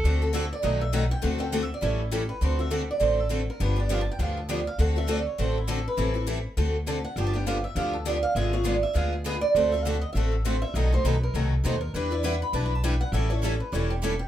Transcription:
X:1
M:4/4
L:1/16
Q:"Swing" 1/4=202
K:Dmix
V:1 name="Steel-string acoustic guitar"
z4 e2 d2 ^d2 e2 f2 g2 | f2 g2 (3f2 e2 d2 ^c2 E2 G2 B2 | c2 e2 f2 d2 c2 A2 z2 _B2 | B2 d2 (3=f2 a2 g2 f2 A2 d2 f2 |
f2 e2 d2 ^c2 =c2 E2 A2 B2- | B4 z8 a2 f2 | (3g2 a2 g2 =f2 e2 f2 A2 d2 f2 | e2 ^c2 d2 e2 ^e2 ^G2 B2 d2 |
c2 e2 f2 _e2 =e2 A2 c2 e2 | ^d2 c2 B2 _B2 A2 z2 c2 B2 | B2 d2 f2 b2 (3a2 b2 a2 g2 f2 | e2 ^c2 A2 B2 c2 G2 z2 g2 |]
V:2 name="Violin"
A3 z12 z | z16 | z16 | z16 |
z16 | z16 | z16 | z16 |
z16 | z16 | z16 | z16 |]
V:3 name="Steel-string acoustic guitar"
[D,A,CFA]2 [CFA]2 [D,A,CFA]2 z2 [B,,F,A,^DF]2 z2 [B,,F,A,DF]2 z2 | [D,A,CFA]2 [CFA]2 [D,A,CFA]2 z2 [E,G,^CEA]2 z2 [E,G,CEA]2 z2 | [D,A,CFA]2 [CFA]2 [D,A,CFA]2 z2 [D,A,CFA]2 z2 [D,A,CFA]2 z2 | [D,=F,B,DG]2 [B,DG]2 [D,F,B,DG]2 z2 [D,F,B,DG]2 z2 [D,F,B,DG]2 z2 |
[D,A,CFA]2 [CFA]2 [D,A,CFA]2 z2 [D,A,CFA]2 z2 [D,A,CFA]2 z2 | [E,G,CEA]2 [CEA]2 [E,G,CEA]2 z2 [D,A,CFA]2 z2 [D,A,CFA]2 z2 | [D,=F,B,DG]2 [B,DG]2 [D,F,B,DG]2 z2 [D,F,B,DG]2 z2 [D,F,B,DG]2 z2 | [D,^G,B,^E^G]2 [B,EG]2 [D,G,B,EG]2 z2 [D,G,B,EG]2 z2 [D,G,B,EG]2 z2 |
[D,A,CFA]2 [CFA]2 [D,A,CFA]2 z2 [D,A,CFA]2 z2 [D,A,CFA]2 z2 | [B,,F,A,^DF]2 [A,DF]2 [B,,F,A,DF]2 z2 [B,,F,A,DF]2 z2 [B,,F,A,DF]2 z2 | [E,G,DEB]2 [DEB]2 [E,G,DEB]2 z2 [E,G,DEB]2 z2 [E,G,DEB]2 z2 | [E,G,^CEA]2 [CEA]2 [E,G,CEA]2 z2 [E,G,CEA]2 z2 [E,G,CEA]2 z2 |]
V:4 name="Steel-string acoustic guitar"
[D,A,CFA]2 z2 [D,A,CFA]2 z2 [B,,^D,F,B,^DA]2 z2 [B,,D,F,B,DA]2 z2 | [D,A,CFA]2 z2 [D,A,CFA]2 z2 [E,G,^CEA]2 z2 [E,G,CEA]2 z2 | [D,A,CFA]2 z2 [D,A,CFA]2 z2 [D,A,CFA]2 z2 [D,A,CFA]2 z2 | [D,=F,B,DG]2 z2 [D,F,B,DG]2 z2 [D,F,B,DG]2 z2 [D,F,B,DG]2 z2 |
[D,A,CFA]2 z2 [D,A,CFA]2 z2 [D,A,CFA]2 z2 [D,A,CFA]2 z2 | [E,G,CEA]2 z2 [E,G,CEA]2 z2 [D,A,CFA]2 z2 [D,A,CFA]2 z2 | [D,=F,B,DG]2 z2 [D,F,B,DG]2 z2 [D,F,B,DG]2 z2 [D,F,B,DG]2 z2 | [D,^G,B,^E^G]2 z2 [D,G,B,EG]2 z2 [D,G,B,EG]2 z2 [D,G,B,EG]2 z2 |
[D,A,CFA]2 z2 [D,A,CFA]2 z2 [D,A,CFA]2 z2 [D,A,CFA]2 z2 | [B,,^D,F,B,^DA]2 z2 [B,,D,F,B,DA]2 z2 [B,,D,F,B,DA]2 z2 [B,,D,F,B,DA]2 z2 | [E,G,DEB]2 z2 [E,G,DEB]2 z2 [E,G,DEB]2 z2 [E,G,DEB]2 z2 | [E,G,^CEA]2 z2 [E,G,CEA]2 z2 [E,G,CEA]2 z2 [E,G,CEA]2 z2 |]
V:5 name="Upright bass" clef=bass
D,,8 B,,,8 | D,,8 A,,,8 | D,,8 A,,,8 | G,,,8 D,,8 |
D,,8 A,,,8 | A,,,8 D,,8 | G,,,8 D,,8 | ^G,,,8 D,,8 |
D,,8 A,,,8 | B,,,4 B,,,4 C,,4 ^D,,4 | E,,8 B,,,8 | A,,,8 E,,,8 |]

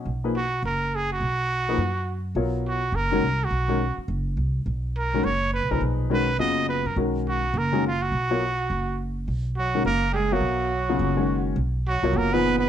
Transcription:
X:1
M:4/4
L:1/16
Q:"Swing" 1/4=208
K:Blyd
V:1 name="Muted trumpet"
z4 F4 A4 G2 F2- | F12- F2 z2 | z4 F4 A6 F2- | F6 z8 z2 |
z4 A4 c4 B2 A2 | z4 B4 d4 B2 A2 | z4 F4 A4 E2 F2- | F12 z4 |
z4 F4 A3- A/2 =G/2 ^G2 F2- | F12- F2 z2 | z4 F4 A2 B4 B2 |]
V:2 name="Grand piano"
z2 [E,A,DGB]2 z12 | z6 [E,A,DGB]2 z8 | [F,B,EAc]6 z4 [D,G,CFA]2 z4 | z2 [D,G,CFA]2 z12 |
z6 [D,G,CFA]2 z6 [A,,E,DGB]2- | [A,,E,DGB]4 [D,G,CFA]2 z2 [C,F,B,EG]6 z2 | [D,G,CFA]6 z4 [D,G,CFG]2 z4 | z2 [F,B,EAc]2 z12 |
z6 [D,G,CFA]2 z6 [F,B,Ace]2- | [F,B,Ace]4 z2 [C,F,B,EG]4 [D,G,CFc]6 | z6 [F,B,EAc]4 [A,,E,DGB]6 |]
V:3 name="Alto saxophone" clef=bass
z16 | z16 | z16 | z16 |
z16 | z16 | z16 | z16 |
z4 F,4 A,3- A,/2 =G,/2 ^G,2 F,2- | F,12- F,2 z2 | z4 F,4 A,2 B,4 B,2 |]
V:4 name="Upright bass" clef=bass
B,,,8 F,,,8 | B,,,8 F,,8 | B,,,8 F,,,4 =C,,4 | B,,,6 z2 F,,,4 =C,,4 |
B,,,8 F,,,4- (3F,,,2 B,,,2 =C,,2 | B,,,8 F,,,6 F,,2 | B,,,8 F,,,8 | B,,,8 F,,,8 |
B,,,8 F,,,8 | B,,,8 F,,,8 | B,,,6 =C,,2 F,,,8 |]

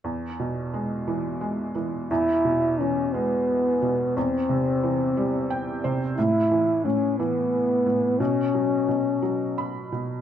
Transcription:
X:1
M:6/8
L:1/8
Q:3/8=59
K:E
V:1 name="Trombone"
z6 | E2 C B,3 | =C4- C z | E2 C B,3 |
C4- C z |]
V:2 name="Felt piano"
z6 | z6 | z4 =g =c | z6 |
z4 b2 |]
V:3 name="Felt piano" clef=bass
E,, B,, G, E, G, E, | E,, B,, E, G,2 B,, | E,, =C, E, =G,2 C, | A,, E, A,, E,2 A,, |
B,, F, B,, F,2 B,, |]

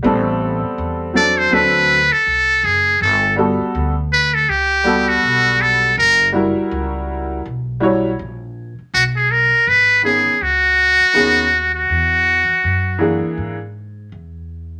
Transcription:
X:1
M:4/4
L:1/16
Q:"Swing 16ths" 1/4=81
K:F#mix
V:1 name="Muted trumpet"
z6 =d =c B3 =A3 G2 | =A2 z4 B A =G3 F3 A2 | A2 z12 z2 | F G A2 B2 G2 F6- F F- |
F6- F z8 z |]
V:2 name="Upright piano"
[=G,B,=C=A]6 [F,C=DA]2 [F,CDA]2 z6 | z2 [=G,B,F=A]2 z6 [G,B,FA]6 | z2 [=G,EFA]6 z2 [G,EFc]2 z4 | z6 [D,B,CG]2 z4 [D,B,CG]2 z2 |
z6 [E,A,=DG]2 z8 |]
V:3 name="Upright bass" clef=bass
=A,,,3 z E,,4 =D,,3 z =C,,2 F,,,2 | =G,,,3 z =D,,4 C,,4 B,,,4 | F,,,3 z C,,4 B,,,4 A,,,3 z | B,,,3 z G,,,3 z C,,3 z D,,4 |
E,,3 z F,,3 z G,,4 E,,4 |]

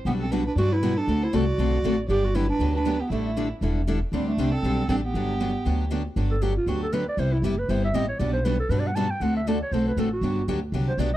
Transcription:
X:1
M:4/4
L:1/8
Q:"Swing" 1/4=236
K:G
V:1 name="Violin"
G A B B d B2 A- | A c d4- d z | d d B B2 B2 G | E3 z4 z |
D D2 A3 A G- | G6 z2 | z8 | z8 |
z8 | z8 | z8 |]
V:2 name="Clarinet"
B, C D D F E2 D- | D E F4- F z | G F E D2 D2 B, | A,3 z4 z |
G, A,2 C3 C B,- | B,6 z2 | z A G =F ^F A B d | c E G B c e _e ^c |
d c B A (3B d f a g | f e d ^c =c B A F- | F2 z3 c d z |]
V:3 name="Steel-string acoustic guitar"
[B,,G,B,DF] z [B,,G,B,DF] z [B,,G,B,DF] z [B,,G,B,DF] z | [D,A,CFA] z [D,A,CFA] z [D,A,CFA] z [D,A,CFA] z | [D,F,B,DG] z [D,F,B,DG] z [D,F,B,DG] z [D,F,B,DG] z | [D,G,DEA] z [D,G,DEA] z [D,G,DEA] z [D,G,DEA] z |
[D,G,CDG] z [D,G,CDG] z [D,G,CDG] z [D,G,CDG] z | [D,F,B,DG] z [D,F,B,DG] z [D,F,B,DG] z [D,F,B,DG] z | [D,F,B,DG] z [D,F,B,DG] z [D,F,B,DG] z [D,F,B,DG] z | [C,G,B,EG] z [C,G,B,EG] z [C,G,B,EG] z [C,G,B,EG] z |
[B,,G,B,DF] z [B,,G,B,DF] z [B,,G,B,DF] z [B,,G,B,DF] z | [D,A,CFA] z [D,A,CFA] z [D,A,CFA] z [D,A,CFA] z | [D,F,B,DG] z [D,F,B,DG] z [D,F,B,DG] z [D,F,B,DG] z |]
V:4 name="Steel-string acoustic guitar"
[B,,F,B,DGB] z [B,,F,B,DGB] z [B,,F,B,DGB] z [B,,F,B,DGB] z | [D,A,CFA] z [D,A,CFA] z [D,A,CFA] z [D,A,CFA] z | [D,F,B,DG] z [D,F,B,DG] z [D,F,B,DG] z [D,F,B,DG] z | [D,G,DEA] z [D,G,DEA] z [D,G,DEA] z [D,G,DEA] z |
[D,G,CDG] z [D,G,CDG] z [D,G,CDG] z [D,G,CDG] z | [D,F,B,DG] z [D,F,B,DG] z [D,F,B,DG] z [D,F,B,DG] z | [D,F,B,DG] z [D,F,B,DG] z [D,F,B,DG] z [D,F,B,DG] z | [C,G,B,EG] z [C,G,B,EG] z [C,G,B,EG] z [C,G,B,EG] z |
[B,,F,B,DGB] z [B,,F,B,DGB] z [B,,F,B,DGB] z [B,,F,B,DGB] z | [D,A,CFA] z [D,A,CFA] z [D,A,CFA] z [D,A,CFA] z | [D,F,B,DG] z [D,F,B,DG] z [D,F,B,DG] z [D,F,B,DG] z |]
V:5 name="Upright bass" clef=bass
B,,,4 G,,4 | D,,2 C,,2 B,,,2 A,,,2 | G,,,4 D,,4 | A,,,4 E,,,4 |
D,,2 C,,2 B,,,2 A,,,2 | G,,,4 D,,4 | G,,,4 D,,4 | C,,2 F,,,2 G,,,2 A,,,2 |
B,,,4 G,,4 | D,,4 B,,,2 A,,,2 | G,,,2 D,,2 C,,2 B,,,2 |]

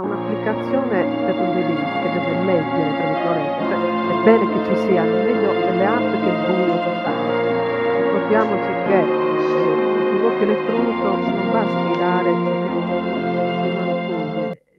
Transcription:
X:1
M:4/4
L:1/16
Q:1/4=67
K:Bbm
V:1 name="Violin section"
d4 f8 f2 e2 | f4 f12- | f4 d4 c8 | f8 f8 |]
V:2 name="Violin section"
B4 d12 | c4 c2 c8- c2 | d8 e4 e4 | B8 c8 |]
V:3 name="Grand piano"
B,,, d F,, d D d F d F,, d F,, d D d F d | =A,,, c =A,, c E c F c A,,, F A,, c E c F c | B,,, B F,, B D B F B E,, c E, c C c G c | F,, c C, c C c B c F,, c C, c C c =A c |]
V:4 name="Clarinet"
F4 E4 D8 | F4 =A8- A2 z2 | B6 A2 G8 | F12- F2 z2 |]
V:5 name="Viola section" clef=bass
F,2 B,6 A,2 G,2 F,4 | F,2 =A,6 F,2 E,2 F,4 | F,2 F,6 G,2 B,2 A,2 G,2 | B,8 =A,8 |]
V:6 name="Cello section" clef=bass
B,,16 | =A,,16 | B,,8 E,,8 | F,,16 |]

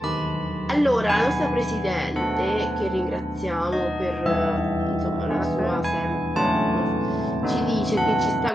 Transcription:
X:1
M:4/4
L:1/8
Q:1/4=57
K:Bmix
V:1 name="Church bells"
b2 g2 f3 d | e3 g a3 f |]
V:2 name="Church bells"
D,2 B,2 [B,A]4 | E,2 [B,G]2 [A,CF]2 [B,DF]2 |]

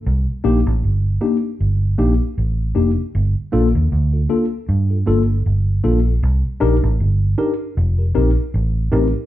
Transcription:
X:1
M:4/4
L:1/16
Q:"Swing 16ths" 1/4=78
K:Cdor
V:1 name="Tine electric piano"
z2 [B,DEG] z3 [B,DEG] z3 [B,DEG] z3 [B,DEG] z | z2 [B,DFA] z2 [FA] [B,DFA] z2 [FA] [B,DFA] z3 [B,DFA] [FA] | z2 [DEGB] z3 [DEGB] z2 [GB] [CEGB] z3 [CEGB] z |]
V:2 name="Fingered electric bass" clef=bass
C,, z B,,, A,,, G,,,2 z2 G,,,2 B,,, z A,,,2 F,,, z | G,,, z B,,, E,, D,,2 z2 G,,2 G,,,2 G,,,2 B,,,2 | C,, z B,,, A,,, G,,,2 z2 F,,,2 B,,, z A,,,2 A,,, z |]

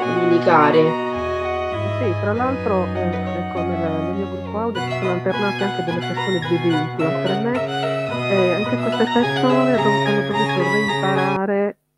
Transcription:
X:1
M:4/4
L:1/16
Q:1/4=107
K:B
V:1 name="Violin"
g f g2 a b a2 g2 f2 e2 g2 | g4 f8 z4 | f' e' d'2 g'2 f'2 g' f' a'2 g'2 f'2 | e'2 f'2 e' f' e'2 d'4- d' e' f' a' |
g' f' e'2 a'2 g'2 a' g' b'2 a'2 g'2 |]
V:2 name="Violin"
d4 d12 | B4 d B c2 d e d2 c2 A2 | f e d2 g2 f2 g f a2 g2 f2 | e2 f2 e f e2 d4- d e f a |
g f e2 a2 g2 a g b2 a2 g2 |]
V:3 name="Viola"
F4 F8 E4 | D8 C6 z2 | B2 B2 B2 B2 B2 B2 B2 B2 | A2 A2 A2 A2 B2 B2 B2 B2 |
G2 G2 G2 G2 G2 G2 G2 G2 |]
V:4 name="Cello" clef=bass
B,,8 E,,4 G,,4 | F,,8 F,,6 z2 | B,,4 B,,4 B,,4 B,,4 | C,4 C,4 B,,4 B,,4 |
C,4 C,4 C,4 C,4 |]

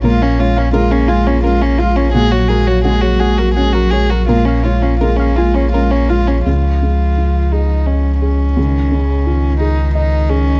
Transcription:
X:1
M:6/8
L:1/16
Q:3/8=57
K:Db
V:1 name="Synth pluck"
B f d f B f a d B d f d | G d B d G d g B G B d B | B f d f B f a d B d f d | z12 |
z12 |]
V:2 name="Felt piano"
[B,,F]2 D2 A,2 F2 D2 F2 | B,,2 G2 A,2 G2 D2 G2 | B,,2 F2 A,2 F2 D2 F2 | D,,2 A,2 F2 A2 e2 A2 |
D,,2 A,2 F2 A2 e2 A2 |]
V:3 name="Violin"
F D F D F D F D F D F D | A G A G A G A G A G A G | F D F D F D F D F D F D | F6 E2 D2 D2- |
D6 E2 E2 D2 |]
V:4 name="Cello" clef=bass
A, B, A, B, A, B, A, B, A, B, A, B, | A, G, A, G, A, G, A, G, A, G, A, G, | A, B, A, B, A, B, A, B, A, B, A, B, | F,12 |
E,2 D,2 E,8 |]
V:5 name="Sub bass" clef=bass
B,,,12- | B,,,12 | B,,,12 | D,,12- |
D,,12 |]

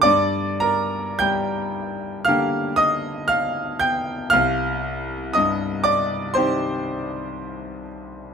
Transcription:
X:1
M:4/4
L:1/8
Q:1/4=59
K:Cdor
V:1 name="Grand piano"
[dd'] [Bb] [gg']2 [ff'] [ee'] [ff'] [gg'] | [ff']2 [ee'] [dd'] [cc']3 z |]
V:2 name="Grand piano" clef=bass
G,,2 G,2 [D,B,G]4 | C,,2 G,,2 [E,CG]4 |]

